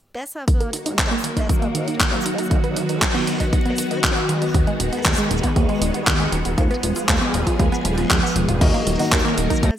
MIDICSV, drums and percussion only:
0, 0, Header, 1, 2, 480
1, 0, Start_track
1, 0, Key_signature, -6, "minor"
1, 0, Tempo, 508475
1, 450, Time_signature, 4, 2, 24, 8
1, 9166, End_track
2, 0, Start_track
2, 0, Title_t, "Drums"
2, 450, Note_on_c, 9, 36, 107
2, 451, Note_on_c, 9, 42, 50
2, 545, Note_off_c, 9, 36, 0
2, 545, Note_off_c, 9, 42, 0
2, 571, Note_on_c, 9, 42, 24
2, 665, Note_off_c, 9, 42, 0
2, 691, Note_on_c, 9, 42, 86
2, 785, Note_off_c, 9, 42, 0
2, 811, Note_on_c, 9, 42, 50
2, 905, Note_off_c, 9, 42, 0
2, 930, Note_on_c, 9, 36, 103
2, 931, Note_on_c, 9, 39, 106
2, 931, Note_on_c, 9, 42, 47
2, 1025, Note_off_c, 9, 36, 0
2, 1025, Note_off_c, 9, 39, 0
2, 1025, Note_off_c, 9, 42, 0
2, 1051, Note_on_c, 9, 42, 25
2, 1145, Note_off_c, 9, 42, 0
2, 1171, Note_on_c, 9, 42, 83
2, 1265, Note_off_c, 9, 42, 0
2, 1290, Note_on_c, 9, 36, 54
2, 1291, Note_on_c, 9, 42, 51
2, 1385, Note_off_c, 9, 36, 0
2, 1385, Note_off_c, 9, 42, 0
2, 1410, Note_on_c, 9, 36, 103
2, 1411, Note_on_c, 9, 42, 49
2, 1505, Note_off_c, 9, 36, 0
2, 1505, Note_off_c, 9, 42, 0
2, 1531, Note_on_c, 9, 42, 25
2, 1625, Note_off_c, 9, 42, 0
2, 1651, Note_on_c, 9, 42, 82
2, 1745, Note_off_c, 9, 42, 0
2, 1771, Note_on_c, 9, 42, 48
2, 1866, Note_off_c, 9, 42, 0
2, 1890, Note_on_c, 9, 36, 108
2, 1891, Note_on_c, 9, 39, 108
2, 1891, Note_on_c, 9, 42, 49
2, 1985, Note_off_c, 9, 36, 0
2, 1985, Note_off_c, 9, 39, 0
2, 1985, Note_off_c, 9, 42, 0
2, 2011, Note_on_c, 9, 42, 23
2, 2105, Note_off_c, 9, 42, 0
2, 2131, Note_on_c, 9, 42, 88
2, 2225, Note_off_c, 9, 42, 0
2, 2250, Note_on_c, 9, 42, 47
2, 2345, Note_off_c, 9, 42, 0
2, 2370, Note_on_c, 9, 36, 110
2, 2370, Note_on_c, 9, 42, 48
2, 2464, Note_off_c, 9, 36, 0
2, 2465, Note_off_c, 9, 42, 0
2, 2490, Note_on_c, 9, 42, 24
2, 2584, Note_off_c, 9, 42, 0
2, 2610, Note_on_c, 9, 42, 79
2, 2704, Note_off_c, 9, 42, 0
2, 2730, Note_on_c, 9, 42, 50
2, 2824, Note_off_c, 9, 42, 0
2, 2850, Note_on_c, 9, 36, 112
2, 2850, Note_on_c, 9, 39, 110
2, 2850, Note_on_c, 9, 42, 49
2, 2944, Note_off_c, 9, 39, 0
2, 2944, Note_off_c, 9, 42, 0
2, 2945, Note_off_c, 9, 36, 0
2, 2970, Note_on_c, 9, 42, 25
2, 3065, Note_off_c, 9, 42, 0
2, 3091, Note_on_c, 9, 42, 83
2, 3185, Note_off_c, 9, 42, 0
2, 3210, Note_on_c, 9, 36, 58
2, 3211, Note_on_c, 9, 42, 50
2, 3305, Note_off_c, 9, 36, 0
2, 3305, Note_off_c, 9, 42, 0
2, 3330, Note_on_c, 9, 36, 112
2, 3331, Note_on_c, 9, 42, 47
2, 3425, Note_off_c, 9, 36, 0
2, 3425, Note_off_c, 9, 42, 0
2, 3451, Note_on_c, 9, 42, 24
2, 3545, Note_off_c, 9, 42, 0
2, 3570, Note_on_c, 9, 42, 82
2, 3665, Note_off_c, 9, 42, 0
2, 3691, Note_on_c, 9, 42, 49
2, 3785, Note_off_c, 9, 42, 0
2, 3811, Note_on_c, 9, 36, 109
2, 3811, Note_on_c, 9, 39, 111
2, 3811, Note_on_c, 9, 42, 48
2, 3905, Note_off_c, 9, 36, 0
2, 3905, Note_off_c, 9, 39, 0
2, 3905, Note_off_c, 9, 42, 0
2, 3931, Note_on_c, 9, 42, 23
2, 4025, Note_off_c, 9, 42, 0
2, 4051, Note_on_c, 9, 42, 85
2, 4145, Note_off_c, 9, 42, 0
2, 4170, Note_on_c, 9, 42, 47
2, 4265, Note_off_c, 9, 42, 0
2, 4290, Note_on_c, 9, 42, 48
2, 4291, Note_on_c, 9, 36, 116
2, 4385, Note_off_c, 9, 36, 0
2, 4385, Note_off_c, 9, 42, 0
2, 4411, Note_on_c, 9, 42, 23
2, 4505, Note_off_c, 9, 42, 0
2, 4531, Note_on_c, 9, 42, 81
2, 4625, Note_off_c, 9, 42, 0
2, 4650, Note_on_c, 9, 42, 47
2, 4745, Note_off_c, 9, 42, 0
2, 4771, Note_on_c, 9, 36, 116
2, 4771, Note_on_c, 9, 39, 110
2, 4771, Note_on_c, 9, 42, 47
2, 4865, Note_off_c, 9, 36, 0
2, 4865, Note_off_c, 9, 39, 0
2, 4865, Note_off_c, 9, 42, 0
2, 4890, Note_on_c, 9, 42, 23
2, 4985, Note_off_c, 9, 42, 0
2, 5010, Note_on_c, 9, 42, 82
2, 5105, Note_off_c, 9, 42, 0
2, 5130, Note_on_c, 9, 36, 59
2, 5130, Note_on_c, 9, 42, 50
2, 5225, Note_off_c, 9, 36, 0
2, 5225, Note_off_c, 9, 42, 0
2, 5250, Note_on_c, 9, 36, 108
2, 5250, Note_on_c, 9, 42, 45
2, 5345, Note_off_c, 9, 36, 0
2, 5345, Note_off_c, 9, 42, 0
2, 5371, Note_on_c, 9, 42, 22
2, 5465, Note_off_c, 9, 42, 0
2, 5490, Note_on_c, 9, 42, 79
2, 5585, Note_off_c, 9, 42, 0
2, 5611, Note_on_c, 9, 42, 47
2, 5705, Note_off_c, 9, 42, 0
2, 5730, Note_on_c, 9, 36, 114
2, 5730, Note_on_c, 9, 39, 110
2, 5730, Note_on_c, 9, 42, 47
2, 5824, Note_off_c, 9, 36, 0
2, 5825, Note_off_c, 9, 39, 0
2, 5825, Note_off_c, 9, 42, 0
2, 5850, Note_on_c, 9, 42, 23
2, 5945, Note_off_c, 9, 42, 0
2, 5970, Note_on_c, 9, 42, 82
2, 6065, Note_off_c, 9, 42, 0
2, 6090, Note_on_c, 9, 42, 47
2, 6184, Note_off_c, 9, 42, 0
2, 6210, Note_on_c, 9, 36, 111
2, 6210, Note_on_c, 9, 42, 48
2, 6304, Note_off_c, 9, 36, 0
2, 6305, Note_off_c, 9, 42, 0
2, 6331, Note_on_c, 9, 42, 24
2, 6425, Note_off_c, 9, 42, 0
2, 6450, Note_on_c, 9, 42, 79
2, 6544, Note_off_c, 9, 42, 0
2, 6570, Note_on_c, 9, 42, 47
2, 6664, Note_off_c, 9, 42, 0
2, 6690, Note_on_c, 9, 36, 114
2, 6690, Note_on_c, 9, 39, 111
2, 6690, Note_on_c, 9, 42, 46
2, 6784, Note_off_c, 9, 36, 0
2, 6784, Note_off_c, 9, 39, 0
2, 6784, Note_off_c, 9, 42, 0
2, 6809, Note_on_c, 9, 42, 23
2, 6904, Note_off_c, 9, 42, 0
2, 6930, Note_on_c, 9, 42, 81
2, 7024, Note_off_c, 9, 42, 0
2, 7050, Note_on_c, 9, 36, 59
2, 7050, Note_on_c, 9, 42, 48
2, 7144, Note_off_c, 9, 36, 0
2, 7144, Note_off_c, 9, 42, 0
2, 7170, Note_on_c, 9, 36, 107
2, 7170, Note_on_c, 9, 42, 46
2, 7264, Note_off_c, 9, 36, 0
2, 7264, Note_off_c, 9, 42, 0
2, 7290, Note_on_c, 9, 42, 22
2, 7384, Note_off_c, 9, 42, 0
2, 7410, Note_on_c, 9, 42, 79
2, 7504, Note_off_c, 9, 42, 0
2, 7530, Note_on_c, 9, 42, 45
2, 7624, Note_off_c, 9, 42, 0
2, 7650, Note_on_c, 9, 36, 113
2, 7650, Note_on_c, 9, 39, 113
2, 7650, Note_on_c, 9, 42, 46
2, 7744, Note_off_c, 9, 36, 0
2, 7745, Note_off_c, 9, 39, 0
2, 7745, Note_off_c, 9, 42, 0
2, 7770, Note_on_c, 9, 42, 23
2, 7865, Note_off_c, 9, 42, 0
2, 7890, Note_on_c, 9, 42, 81
2, 7890, Note_on_c, 9, 48, 56
2, 7984, Note_off_c, 9, 42, 0
2, 7984, Note_off_c, 9, 48, 0
2, 8010, Note_on_c, 9, 42, 46
2, 8010, Note_on_c, 9, 47, 67
2, 8104, Note_off_c, 9, 42, 0
2, 8104, Note_off_c, 9, 47, 0
2, 8130, Note_on_c, 9, 36, 113
2, 8130, Note_on_c, 9, 42, 54
2, 8130, Note_on_c, 9, 49, 90
2, 8225, Note_off_c, 9, 36, 0
2, 8225, Note_off_c, 9, 42, 0
2, 8225, Note_off_c, 9, 49, 0
2, 8250, Note_on_c, 9, 42, 26
2, 8344, Note_off_c, 9, 42, 0
2, 8371, Note_on_c, 9, 42, 89
2, 8465, Note_off_c, 9, 42, 0
2, 8491, Note_on_c, 9, 42, 55
2, 8585, Note_off_c, 9, 42, 0
2, 8610, Note_on_c, 9, 36, 111
2, 8611, Note_on_c, 9, 39, 106
2, 8611, Note_on_c, 9, 42, 52
2, 8705, Note_off_c, 9, 36, 0
2, 8705, Note_off_c, 9, 39, 0
2, 8705, Note_off_c, 9, 42, 0
2, 8731, Note_on_c, 9, 42, 26
2, 8826, Note_off_c, 9, 42, 0
2, 8851, Note_on_c, 9, 42, 88
2, 8945, Note_off_c, 9, 42, 0
2, 8970, Note_on_c, 9, 36, 56
2, 8971, Note_on_c, 9, 42, 53
2, 9065, Note_off_c, 9, 36, 0
2, 9066, Note_off_c, 9, 42, 0
2, 9090, Note_on_c, 9, 36, 110
2, 9091, Note_on_c, 9, 42, 52
2, 9166, Note_off_c, 9, 36, 0
2, 9166, Note_off_c, 9, 42, 0
2, 9166, End_track
0, 0, End_of_file